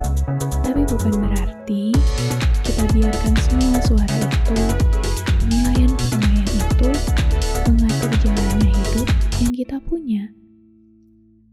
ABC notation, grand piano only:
X:1
M:4/4
L:1/16
Q:"Swing 16ths" 1/4=126
K:F#m
V:1 name="Grand piano"
z2 [B,CEGe] [B,CEGB]2 [B,CEGB] [A,CEFG] z2 [A,CEFG] z6 | [B,DFAc]6 z3 [B,DEFA] z [B,DEFA] [B,DEFA]3 [B,DEFA] | z2 [B,CEGe] [B,CEGB]2 [B,CEGB] [A,CEFG] z2 [A,CEFG] z6 | [B,CDFA]2 z6 z [B,DEFA] z [B,DEFA] B,3 [B,DEFA] |
z2 [B,CEGe] [B,CEGB]2 [B,CEGB] [A,CEFG] z2 [A,CEFG] z6 |]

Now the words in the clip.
Tapi bukan berarti kita biarkan semua suara itu, penilaian-penilaian itu mengatur jalannya hidup yang kita punya.